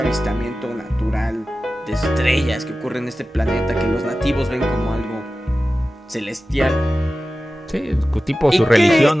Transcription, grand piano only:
0.03 G#3 D#4 F#4 B4
1.47 G#4
1.64 B4
1.92 D#5
2.03 D#3 D#4 F#4 C#5
3.46 F#3 C#4 E4 A#4
3.74 F#3 C#4 E4 A#4
4.04 D#5
4.21 C#5
4.33 A#4
4.49 F#4
4.60 G#3 D#4 F#4 B4
6.60 D#3 D#4 F#4 C5
6.69 C#5
8.33 G#5
8.49 F#5
8.61 D#5
8.89 D#3 D#4 F#4 C#5

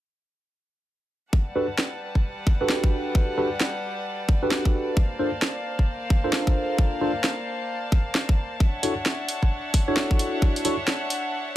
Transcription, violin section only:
1.33 G3 B4 D5 F#5 A5
4.97 A#3 C5 F5
8.60 D4 C#5 E5 F#5

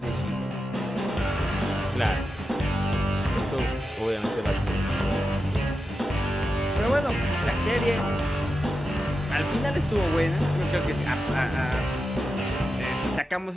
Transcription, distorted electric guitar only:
0.07 C3 G3
0.28 C3 G3
0.51 C3 G3
0.73 C3 G3
0.95 C3 G3
1.17 G2 G3
1.38 F2 F3
1.50 G2 G3
1.83 G2
1.94 G2
2.05 C#3 C#4
2.16 muted distorted electric guitar stroke
2.38 muted distorted electric guitar stroke
2.59 G2 G3
3.25 F2 F3
3.36 G2
3.48 muted distorted electric guitar stroke
3.58 C3 C4
4.45 G2 G3
4.56 G2
4.67 G2 G3
4.89 F2 F3
4.99 G2 G3
5.33 G2
5.44 G2
5.55 C#3 C#4
5.67 muted distorted electric guitar stroke
5.89 muted distorted electric guitar stroke
6.10 G2 G3
6.76 F2 F3
6.87 G2
6.98 muted distorted electric guitar stroke
7.09 A#2 A#3
7.21 G2 G3
7.32 F3 F4
7.42 G2 G3
7.53 F2 F3
7.76 G2 G3
8.19 G2 D3 G3
8.41 G2 D3
8.64 G2 D3
8.85 G2 D3 G3
9.08 G2 D3
9.29 G2 D3 G3
9.52 G2 D3
9.74 G2 D3
9.95 G2 D3 G3
10.18 G2 D3
10.39 G2 D3
10.61 G2 D3 G3
10.83 G2 D3
11.05 G2 D3 G3
11.28 G2 D3
11.49 G2 D3
11.71 C3 G3 C4
11.95 C3 G3
12.17 C3 G3
12.37 C3 G3 C4
12.61 C3 G3
12.82 C3 G3 C4
13.04 C3 G3

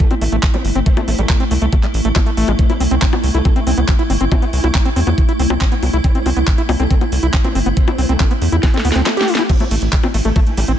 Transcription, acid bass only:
0.11 C4
0.21 A3
0.32 A3
0.43 A3
0.54 G3
0.75 C4
0.86 A3
0.97 A3
1.08 A3
1.19 G3
1.40 C4
1.51 A3
1.62 A3
1.73 A3
1.83 G3
2.05 A3
2.16 A3
2.27 A3
2.37 A3
2.48 G3
2.70 E4
2.80 C4
2.91 C4
3.02 C4
3.13 B3
3.34 E4
3.45 C4
3.56 C4
3.67 C4
3.78 B3
3.99 E4
4.10 C4
4.21 C4
4.32 C4
4.42 B3
4.64 E4
4.75 C4
4.85 C4
4.96 C4
5.07 B3
5.29 E4
5.39 C4
5.50 C4
5.61 C4
5.72 B3
5.93 E4
6.04 C4
6.15 C4
6.26 C4
6.37 B3
6.58 E4
6.69 C4
6.80 C4
6.91 C4
7.01 B3
7.23 E4
7.34 C4
7.45 C4
7.55 C4
7.66 B3
7.88 E4
7.98 C4
8.09 C4
8.20 C4
8.31 B3
8.52 E4
8.63 C4
8.74 C4
8.85 B3
8.96 C4
9.17 G4
9.28 E4
9.39 E4
9.49 A3
9.60 A3
9.71 A3
9.93 G3
10.03 C4
10.14 A3
10.25 A3
10.36 A3
10.57 G3
10.68 C4

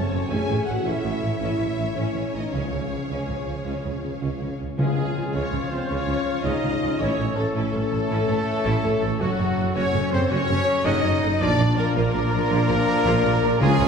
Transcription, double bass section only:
0.13 F#1
0.31 A1
0.49 A1
0.68 A1
0.86 A1
1.04 A1
1.23 A1
1.41 A1
1.60 A1
1.78 A1
1.97 A1
2.17 A1
2.35 A1
2.53 C#2
2.71 C#2
2.91 C#2
3.09 C#2
3.28 C#2
3.47 C#2
3.66 C#2
3.85 C#2
4.04 C#2
4.23 C#2
4.41 C#2
4.61 C#2
4.79 C#2
4.97 C#2
5.16 C#2
5.35 C#2
5.52 C#2
5.71 C#2
5.89 C#2
6.07 C#2
6.45 C#2
6.64 C#2
6.82 C#2
7.00 A1
7.19 A1
7.38 A1
7.55 A1
7.75 A1
7.92 A1
8.11 A1
8.28 A1
8.65 A1
8.84 A1
9.02 A1
9.20 F#1
9.38 F#1
9.57 F#1
9.75 F#1
9.93 F#1
10.12 F#1
10.30 F#1
10.49 F#1
10.85 F#1
11.04 F#1
11.23 F#1
11.40 A#1
11.59 A#1
11.77 A#1
11.96 A#1
12.15 A#1
12.33 A#1
12.51 A#1
12.69 A#1
13.05 A#1
13.24 A#1
13.41 A#1
13.60 C#2
13.79 C#2

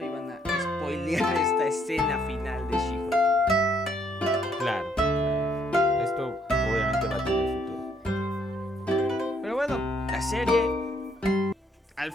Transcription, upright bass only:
0.45 F2
1.97 C2
3.47 G2
4.97 D2
6.50 C2
8.05 G2
9.69 C2
11.24 G2

